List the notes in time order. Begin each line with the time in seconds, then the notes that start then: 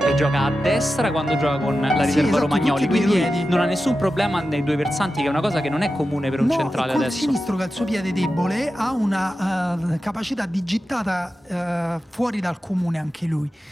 0.01 C#5
0.06 C#2
0.37 G#2
0.64 C#3 D#5
0.99 D#3
1.27 C#3 F5
1.62 G#3
1.90 F#1 F#2 F#5
2.25 C#3
2.57 F#3
2.89 A#3
3.21 F#3 F5
3.54 C#4 D#5
3.87 C#2 D#5
4.19 G#2 F5
4.54 C#3
4.85 D#3 F#5
5.17 C#3 G#5
5.51 D#3 F5
5.85 F#2 F#5
6.22 C#3
6.58 F#3
6.95 A#3 A#5
7.35 F#3 F#5
7.77 A#3 C#5
8.03 F#2
8.12 C#3
8.20 G#3 A#5
8.28 C#4
8.37 A#4
8.44 F#5